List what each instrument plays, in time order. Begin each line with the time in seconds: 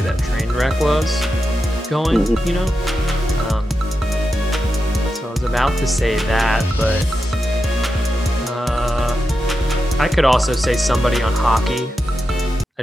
0.00 808-style bass F2, supersaw synth F3 C4 F#4 A4 D#5, digital synth lead D#5
0.09 kick, high woodblock
0.19 808-style bass F1, supersaw synth F3 C4 F#4 A4 D#5, digital synth lead D#5, kick, closed hi-hat
0.40 808-style bass A#1, supersaw synth A#3 F4 G#4 C5 C#5, digital synth lead D#5, kick, closed hi-hat
0.50 high woodblock
0.60 closed hi-hat
0.71 808-style bass A#1, supersaw synth A#3 F4 G#4 C5 C#5 D#5, digital synth lead D#5, alto saxophone D#5, high woodblock
0.81 closed hi-hat
1.02 808-style bass A#1, supersaw synth A#3 F4 G#4 C5 C#5 D#5, alto saxophone C#5, digital synth lead D#5, closed hi-hat
1.22 clap, closed hi-hat
1.33 808-style bass A#1, supersaw synth A#3 F4 G#4 C5 C#5 D#5, digital synth lead D#5
1.43 closed hi-hat
1.64 808-style bass A#1, supersaw synth A#3 F4 G#4 C5 C#5 D#5, digital synth lead D#5, closed hi-hat
1.85 closed hi-hat
2.05 808-style bass D#1, supersaw synth D#3 D#4 F4 F#4 C#5, alto saxophone C#5, digital synth lead C#5, kick, closed hi-hat
2.16 alto saxophone C#5, high woodblock
2.26 closed hi-hat
2.36 808-style bass D#1, supersaw synth D#3 D#4 F4 F#4 C#5, digital synth lead C#5, alto saxophone C#5, high woodblock
2.46 alto saxophone C#5, closed hi-hat
2.67 808-style bass D#1, supersaw synth D#3 D#4 F4 F#4 C#5, alto saxophone A#4, digital synth lead C#5, kick, closed hi-hat
2.88 clap, closed hi-hat
2.98 808-style bass D#1, supersaw synth D#3 D#4 F4 F#4 C#5, digital synth lead C#5
3.09 clap, closed hi-hat
3.29 808-style bass D#1, supersaw synth D#3 D#4 F4 F#4 C#5, digital synth lead C#5, closed hi-hat
3.40 high woodblock
3.50 kick, closed hi-hat
3.71 808-style bass G#1, supersaw synth G#3 D#4 F#4 A#4 C#5, digital synth lead C#5, kick, closed hi-hat
3.81 high woodblock
3.91 closed hi-hat
4.02 808-style bass G#1, supersaw synth G#3 D#4 F#4 A#4 C#5, digital synth lead C#5, alto saxophone D#5, high woodblock
4.12 closed hi-hat
4.33 808-style bass G#1, supersaw synth G#3 D#4 F#4 A#4 C#5, alto saxophone C#5, digital synth lead C#5, closed hi-hat
4.53 alto saxophone A#4, clap, closed hi-hat
4.64 808-style bass G#1, supersaw synth G#3 D#4 F#4 A#4 C#5, digital synth lead C#5
4.74 closed hi-hat
4.95 808-style bass G#1, supersaw synth G#3 D#4 F#4 A#4 C#5, digital synth lead C#5, closed hi-hat
5.05 alto saxophone A#4
5.15 closed hi-hat
5.36 808-style bass F1, supersaw synth F3 C4 F#4 A4 D#5, digital synth lead D#5, kick, closed hi-hat
5.47 high woodblock
5.57 closed hi-hat
5.67 808-style bass F1, supersaw synth F3 C4 F#4 A4 D#5, alto saxophone A4, digital synth lead D#5, high woodblock
5.78 closed hi-hat
5.98 808-style bass F1, supersaw synth F3 C4 F#4 A4 D#5, digital synth lead D#5, kick, closed hi-hat
6.19 alto saxophone A4, clap, closed hi-hat, reverse cymbal
6.29 808-style bass F1, supersaw synth F3 C4 F#4 A4 D#5, alto saxophone A4, digital synth lead D#5
6.40 clap, closed hi-hat
6.60 808-style bass F2, supersaw synth F3 C4 F#4 A4 D#5, digital synth lead D#5, closed hi-hat
6.71 kick, high woodblock
6.81 808-style bass F2, supersaw synth F3 C4 F#4 A4 D#5, digital synth lead D#5, kick, closed hi-hat
7.02 808-style bass A#1, supersaw synth A#3 F4 G#4 C5 C#5 D#5, digital synth lead D#5, kick, closed hi-hat, crash
7.12 high woodblock
7.23 closed hi-hat
7.33 808-style bass A#1, supersaw synth A#3 F4 G#4 C5 C#5 D#5, alto saxophone D#5, digital synth lead D#5, high woodblock
7.43 closed hi-hat
7.64 808-style bass A#1, supersaw synth A#3 F4 G#4 C5 C#5 D#5, alto saxophone C#5, digital synth lead D#5, closed hi-hat
7.85 clap, closed hi-hat
7.95 808-style bass A#1, supersaw synth A#3 F4 G#4 C5 C#5 D#5, digital synth lead D#5
8.05 closed hi-hat
8.26 808-style bass A#1, supersaw synth A#3 F4 G#4 C5 C#5 D#5, digital synth lead D#5, closed hi-hat
8.47 closed hi-hat
8.67 808-style bass D#1, supersaw synth D#3 D#4 F4 F#4 C#5, alto saxophone C#5, digital synth lead C#5, kick, closed hi-hat, crash
8.78 alto saxophone C#5, high woodblock
8.88 closed hi-hat
8.98 808-style bass D#1, supersaw synth D#3 D#4 F4 F#4 C#5, alto saxophone C#5, digital synth lead C#5, high woodblock
9.09 alto saxophone C#5, closed hi-hat
9.29 808-style bass D#1, supersaw synth D#3 D#4 F4 F#4 C#5, alto saxophone A#4, digital synth lead C#5, kick, closed hi-hat
9.50 clap, closed hi-hat
9.60 808-style bass D#1, supersaw synth D#3 D#4 F4 F#4 C#5, digital synth lead C#5
9.71 clap, closed hi-hat
9.91 808-style bass D#1, supersaw synth D#3 D#4 F4 F#4 C#5, digital synth lead C#5, closed hi-hat
10.02 high woodblock
10.12 kick, closed hi-hat
10.33 808-style bass G#1, supersaw synth G#3 D#4 F#4 A#4 C#5, digital synth lead C#5, kick, closed hi-hat, crash
10.43 high woodblock
10.54 closed hi-hat
10.64 808-style bass G#1, supersaw synth G#3 D#4 F#4 A#4 C#5, digital synth lead C#5, alto saxophone D#5, high woodblock
10.74 closed hi-hat
10.95 808-style bass G#1, supersaw synth G#3 D#4 F#4 A#4 C#5, alto saxophone C#5, digital synth lead C#5, closed hi-hat
11.15 alto saxophone A#4, clap, closed hi-hat
11.26 808-style bass G#1, supersaw synth G#3 D#4 F#4 A#4 C#5, digital synth lead C#5
11.36 closed hi-hat
11.57 808-style bass G#1, supersaw synth G#3 D#4 F#4 A#4 C#5, digital synth lead C#5, closed hi-hat
11.67 alto saxophone A#4
11.77 closed hi-hat
11.98 808-style bass F1, supersaw synth F3 C4 F#4 A4 D#5, digital synth lead D#5, kick, closed hi-hat, crash
12.08 high woodblock
12.19 closed hi-hat
12.29 808-style bass F1, supersaw synth F3 C4 F#4 A4 D#5, alto saxophone A4, digital synth lead D#5, high woodblock
12.39 closed hi-hat
12.60 808-style bass F1, supersaw synth F3 C4 F#4 A4 D#5, digital synth lead D#5, kick, closed hi-hat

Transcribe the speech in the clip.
that train wreck was going, Mhm. you know? Um, so I was about to say that, but uh, I could also say somebody on hockey. I